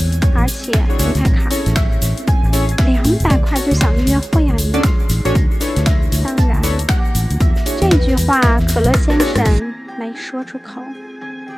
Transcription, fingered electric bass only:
0, 0, Header, 1, 2, 480
1, 0, Start_track
1, 0, Tempo, 512821
1, 1171, Time_signature, 4, 2, 24, 8
1, 8987, End_track
2, 0, Start_track
2, 0, Title_t, "Fingered electric bass"
2, 0, Program_c, 0, 33
2, 0, Note_on_c, 0, 40, 89
2, 357, Note_on_c, 0, 35, 100
2, 371, Note_off_c, 0, 40, 0
2, 418, Note_off_c, 0, 35, 0
2, 931, Note_on_c, 0, 38, 85
2, 1026, Note_off_c, 0, 38, 0
2, 1077, Note_on_c, 0, 38, 89
2, 1138, Note_off_c, 0, 38, 0
2, 1170, Note_on_c, 0, 33, 102
2, 1265, Note_off_c, 0, 33, 0
2, 1557, Note_on_c, 0, 33, 93
2, 1838, Note_off_c, 0, 33, 0
2, 1890, Note_on_c, 0, 33, 93
2, 1985, Note_off_c, 0, 33, 0
2, 2277, Note_on_c, 0, 33, 80
2, 2558, Note_off_c, 0, 33, 0
2, 2851, Note_on_c, 0, 45, 100
2, 2946, Note_off_c, 0, 45, 0
2, 2997, Note_on_c, 0, 28, 83
2, 3058, Note_off_c, 0, 28, 0
2, 3090, Note_on_c, 0, 38, 96
2, 3185, Note_off_c, 0, 38, 0
2, 3476, Note_on_c, 0, 38, 95
2, 3758, Note_off_c, 0, 38, 0
2, 3810, Note_on_c, 0, 38, 94
2, 3905, Note_off_c, 0, 38, 0
2, 4196, Note_on_c, 0, 38, 80
2, 4478, Note_off_c, 0, 38, 0
2, 4770, Note_on_c, 0, 33, 105
2, 4865, Note_off_c, 0, 33, 0
2, 4916, Note_on_c, 0, 33, 80
2, 4977, Note_off_c, 0, 33, 0
2, 5010, Note_on_c, 0, 38, 100
2, 5106, Note_off_c, 0, 38, 0
2, 5397, Note_on_c, 0, 38, 97
2, 5678, Note_off_c, 0, 38, 0
2, 5730, Note_on_c, 0, 38, 94
2, 5825, Note_off_c, 0, 38, 0
2, 6117, Note_on_c, 0, 38, 79
2, 6398, Note_off_c, 0, 38, 0
2, 6691, Note_on_c, 0, 33, 101
2, 6786, Note_off_c, 0, 33, 0
2, 6837, Note_on_c, 0, 38, 84
2, 6898, Note_off_c, 0, 38, 0
2, 6931, Note_on_c, 0, 40, 100
2, 7026, Note_off_c, 0, 40, 0
2, 7317, Note_on_c, 0, 40, 89
2, 7598, Note_off_c, 0, 40, 0
2, 7651, Note_on_c, 0, 40, 90
2, 7746, Note_off_c, 0, 40, 0
2, 8037, Note_on_c, 0, 40, 79
2, 8271, Note_off_c, 0, 40, 0
2, 8277, Note_on_c, 0, 35, 105
2, 8338, Note_off_c, 0, 35, 0
2, 8757, Note_on_c, 0, 44, 94
2, 8818, Note_off_c, 0, 44, 0
2, 8851, Note_on_c, 0, 33, 104
2, 8946, Note_off_c, 0, 33, 0
2, 8987, End_track
0, 0, End_of_file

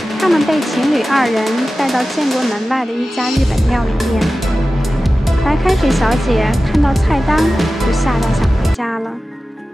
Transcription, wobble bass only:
0, 0, Header, 1, 2, 480
1, 0, Start_track
1, 0, Key_signature, 1, "minor"
1, 0, Tempo, 422535
1, 1905, Time_signature, 4, 2, 24, 8
1, 9933, End_track
2, 0, Start_track
2, 0, Title_t, "Wobble bass"
2, 0, Program_c, 0, 39
2, 3825, Note_on_c, 0, 28, 97
2, 4527, Note_off_c, 0, 28, 0
2, 4545, Note_on_c, 0, 38, 96
2, 4767, Note_off_c, 0, 38, 0
2, 5025, Note_on_c, 0, 30, 98
2, 5727, Note_off_c, 0, 30, 0
2, 5745, Note_on_c, 0, 28, 97
2, 6447, Note_off_c, 0, 28, 0
2, 6465, Note_on_c, 0, 28, 98
2, 6927, Note_off_c, 0, 28, 0
2, 6945, Note_on_c, 0, 30, 95
2, 7647, Note_off_c, 0, 30, 0
2, 7665, Note_on_c, 0, 28, 99
2, 8367, Note_off_c, 0, 28, 0
2, 8386, Note_on_c, 0, 38, 97
2, 8607, Note_off_c, 0, 38, 0
2, 8865, Note_on_c, 0, 30, 98
2, 9567, Note_off_c, 0, 30, 0
2, 9586, Note_on_c, 0, 28, 100
2, 9933, Note_off_c, 0, 28, 0
2, 9933, End_track
0, 0, End_of_file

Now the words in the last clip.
他们被情侣二人带到建国门外的一家日本料理店。白开水小姐看到菜单就吓到想回家了，